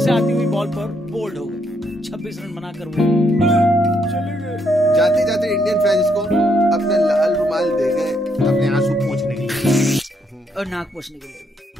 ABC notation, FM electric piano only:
X:1
M:4/4
L:1/8
Q:1/4=72
K:Ebdor
V:1 name="FM electric piano"
[E,A,B,DF]3 z4 [E,A,B,DF] | [A,,G,B,CEF]3 z4 [A,CE_F=F]- | [A,CE_F=F]2 z2 [C,D,A,EF]2 z [D,A,CEF] |]